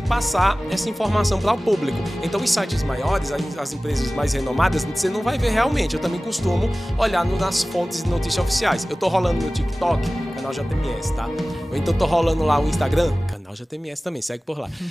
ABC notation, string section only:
X:1
M:4/4
L:1/16
Q:"Swing 16ths" 1/4=90
K:Ab
V:1 name="String section"
[^D,=B,^C^A]3 [D,B,CA]2 z [_G,_B,F_A]4 [G,B,FA]6 | [C,A,B,G]6 z [C,A,B,G]3 [C,A,B,G]6 | [^D,=B,^C^A]3 [D,B,CA]2 z [_G,_B,F_A]4 [G,B,FA]6 | [C,A,B,G]6 z [C,A,B,G]3 [C,A,B,G]6 |
[^D,=B,^C^A]3 [D,B,CA]2 z [_G,_B,F_A]4 [G,B,FA]6 |]